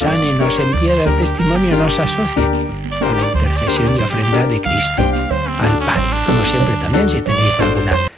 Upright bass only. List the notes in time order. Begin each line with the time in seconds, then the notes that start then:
0.08 G1
0.73 D2
1.06 D2
1.39 G1
2.05 D2
2.37 D2
2.69 G1
3.34 D2
3.67 D2
4.00 G1
4.66 D2
4.98 C2
5.30 D2
5.95 A1
6.28 A1
6.61 D2
7.26 A1
7.59 A1
7.91 F2